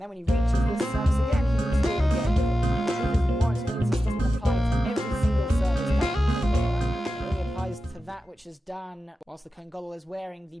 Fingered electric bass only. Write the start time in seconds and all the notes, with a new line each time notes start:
0.28 A#1
0.94 muted fingered electric bass stroke
1.06 C#2
1.33 A#1
1.71 C2
1.85 muted fingered electric bass stroke
1.98 C#2
2.24 A1
2.36 A#1
3.04 muted fingered electric bass stroke
3.15 C2
3.41 A#2
3.67 muted fingered electric bass stroke
3.81 A#2
3.93 A#1
4.19 A1
4.45 A#1
5.11 muted fingered electric bass stroke
5.23 C#2
5.50 A#1
5.90 C2
6.02 muted fingered electric bass stroke
6.17 C#2
6.42 A1
6.54 A#1
7.20 muted fingered electric bass stroke
7.32 C2
7.58 A#2
7.84 muted fingered electric bass stroke
7.98 A#2
8.09 A#1
8.36 A1